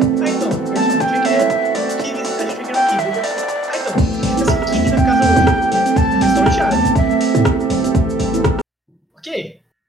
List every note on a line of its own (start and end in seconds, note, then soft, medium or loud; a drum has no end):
0.00 3.94 E3 medium
0.00 0.09 A3 medium
0.00 3.94 C4 medium
0.00 3.94 F#4 medium
0.00 3.94 A4 medium
0.00 kick loud
0.00 closed hi-hat soft
0.00 mid tom medium
0.00 shaker medium
0.17 shaker soft
0.26 0.77 A1 loud
0.26 0.40 E3 medium
0.26 open hi-hat medium
0.26 mid tom medium
0.26 low conga loud
0.41 0.46 E4 medium
0.41 closed hi-hat medium
0.41 high conga medium
0.41 shaker medium
0.51 kick loud
0.51 closed hi-hat soft
0.51 mid tom medium
0.51 shaker medium
0.65 0.71 E3 medium
0.65 shaker soft
0.76 0.89 A3 medium
0.76 1.02 A5 loud
0.76 open hi-hat medium
0.76 mid tom medium
0.76 high conga loud
0.76 low conga loud
0.90 0.98 A1 medium
0.90 closed hi-hat medium
0.90 shaker medium
1.00 1.08 A3 medium
1.00 1.27 G5 loud
1.00 kick loud
1.00 closed hi-hat soft
1.00 mid tom medium
1.00 high conga medium
1.00 shaker medium
1.15 shaker soft
1.25 1.36 E2 medium
1.25 1.39 E3 medium
1.25 1.76 E5 loud
1.25 open hi-hat medium
1.25 mid tom medium
1.25 high conga loud
1.39 1.47 E2 loud
1.39 1.45 E4 medium
1.39 closed hi-hat medium
1.39 high conga medium
1.39 low conga loud
1.39 shaker medium
1.50 kick loud
1.50 closed hi-hat soft
1.50 mid tom medium
1.50 shaker medium
1.64 1.70 E3 medium
1.64 shaker soft
1.75 1.88 A3 loud
1.75 2.00 D5 medium
1.75 open hi-hat medium
1.75 mid tom medium
1.75 low conga loud
1.89 closed hi-hat medium
1.89 shaker medium
2.00 2.07 A3 medium
2.00 kick loud
2.00 closed hi-hat soft
2.00 mid tom medium
2.00 shaker medium
2.14 mid tom medium
2.14 shaker soft
2.24 2.75 A1 loud
2.24 2.38 E3 medium
2.24 open hi-hat medium
2.24 mid tom medium
2.24 low conga loud
2.39 2.45 E4 medium
2.39 closed hi-hat medium
2.39 mid tom medium
2.39 high conga medium
2.39 shaker medium
2.49 2.57 A3 medium
2.49 kick loud
2.49 closed hi-hat soft
2.49 mid tom loud
2.49 shaker medium
2.64 mid tom medium
2.64 shaker soft
2.74 2.88 E3 medium
2.74 3.01 G5 loud
2.74 open hi-hat medium
2.74 mid tom medium
2.74 high conga loud
2.74 low conga medium
2.88 2.96 A1 medium
2.88 2.94 E4 medium
2.88 closed hi-hat medium
2.88 mid tom medium
2.88 shaker medium
2.98 3.07 A3 medium
2.98 3.25 E5 loud
2.98 kick loud
2.98 closed hi-hat soft
2.98 mid tom loud
2.98 low conga loud
2.98 shaker medium
3.06 mid tom medium
3.13 mid tom loud
3.13 shaker soft
3.18 mid tom medium
3.24 3.39 G1 medium
3.24 3.31 A3 medium
3.24 3.75 D5 loud
3.24 open hi-hat medium
3.24 mid tom loud
3.31 mid tom medium
3.38 3.94 A2 loud
3.38 closed hi-hat medium
3.38 mid tom medium
3.38 high conga medium
3.38 shaker medium
3.43 mid tom loud
3.48 3.56 A3 medium
3.48 kick loud
3.48 closed hi-hat soft
3.48 mid tom loud
3.48 shaker medium
3.56 mid tom medium
3.63 mid tom medium
3.63 shaker soft
3.68 mid tom loud
3.73 3.81 A3 medium
3.73 3.98 C5 medium
3.73 open hi-hat medium
3.73 mid tom loud
3.73 low conga loud
3.81 mid tom medium
3.88 closed hi-hat medium
3.88 mid tom loud
3.88 high conga medium
3.88 shaker medium
3.93 mid tom medium
3.98 4.18 A1 medium
3.98 8.62 E3 medium
3.98 4.06 A3 medium
3.98 8.62 C4 medium
3.98 8.62 G4 medium
3.98 8.62 A4 medium
3.98 kick loud
3.98 closed hi-hat soft
3.98 crash loud
3.98 shaker medium
4.13 shaker soft
4.23 4.74 A1 loud
4.23 4.36 E3 medium
4.23 open hi-hat medium
4.23 low conga loud
4.37 4.43 E4 medium
4.37 closed hi-hat medium
4.37 high conga medium
4.37 shaker medium
4.48 5.00 E5 medium
4.48 kick loud
4.48 cross-stick loud
4.48 closed hi-hat soft
4.48 shaker medium
4.62 4.68 E3 loud
4.62 cross-stick medium
4.62 shaker soft
4.72 4.83 E2 medium
4.72 4.85 A3 loud
4.72 open hi-hat medium
4.72 high conga loud
4.72 low conga loud
4.87 4.95 A1 medium
4.87 closed hi-hat medium
4.87 shaker medium
4.97 5.10 C4 loud
4.97 5.72 G5 loud
4.97 kick loud
4.97 closed hi-hat soft
4.97 high conga medium
4.97 shaker medium
5.11 5.21 A3 loud
5.11 shaker soft
5.22 5.33 E2 medium
5.22 open hi-hat loud
5.22 high conga loud
5.36 5.44 E2 loud
5.36 5.42 E4 medium
5.36 closed hi-hat medium
5.36 high conga medium
5.36 low conga loud
5.36 shaker medium
5.47 5.60 G4 medium
5.47 kick loud
5.47 cross-stick loud
5.47 closed hi-hat soft
5.47 shaker medium
5.62 shaker soft
5.72 5.84 A4 medium
5.72 5.99 G5 loud
5.72 open hi-hat medium
5.72 low conga loud
5.86 5.96 C4 loud
5.86 closed hi-hat medium
5.86 shaker medium
5.96 6.16 A1 loud
5.96 6.04 A3 medium
5.96 6.24 A5 loud
5.96 kick loud
5.96 closed hi-hat soft
5.96 shaker medium
6.11 shaker soft
6.21 6.72 A1 loud
6.21 6.35 E3 medium
6.21 6.73 G5 loud
6.21 open hi-hat medium
6.21 low conga loud
6.35 6.41 E4 medium
6.35 closed hi-hat medium
6.35 high conga medium
6.35 shaker medium
6.46 kick loud
6.46 cross-stick loud
6.46 closed hi-hat soft
6.46 shaker medium
6.60 6.66 E3 loud
6.60 cross-stick medium
6.60 shaker soft
6.71 6.82 E2 medium
6.71 6.84 A3 loud
6.71 6.96 A5 loud
6.71 open hi-hat medium
6.71 high conga loud
6.71 low conga loud
6.85 6.93 A1 medium
6.85 closed hi-hat medium
6.85 shaker medium
6.95 7.09 C4 loud
6.95 7.66 E5 medium
6.95 kick loud
6.95 closed hi-hat soft
6.95 low conga loud
6.95 shaker medium
7.10 7.20 A3 loud
7.10 shaker soft
7.21 open hi-hat medium
7.35 7.43 A2 loud
7.35 7.40 E4 medium
7.35 closed hi-hat medium
7.35 high conga loud
7.35 shaker medium
7.45 7.58 G4 medium
7.45 kick loud
7.45 cross-stick loud
7.45 closed hi-hat soft
7.45 shaker medium
7.60 shaker soft
7.70 7.90 G1 medium
7.70 7.83 A4 medium
7.70 open hi-hat medium
7.70 low conga loud
7.84 7.94 C4 loud
7.84 closed hi-hat medium
7.84 high conga medium
7.84 shaker medium
7.95 8.14 A1 loud
7.95 8.02 A3 medium
7.95 kick loud
7.95 closed hi-hat soft
7.95 shaker medium
8.10 shaker soft
8.19 8.62 A1 loud
8.19 8.33 E3 medium
8.19 open hi-hat medium
8.19 low conga loud
8.34 8.40 E4 medium
8.34 closed hi-hat medium
8.34 high conga medium
8.34 shaker medium
8.44 kick loud
8.44 cross-stick loud
8.44 closed hi-hat soft
8.44 shaker medium
8.58 8.62 E3 loud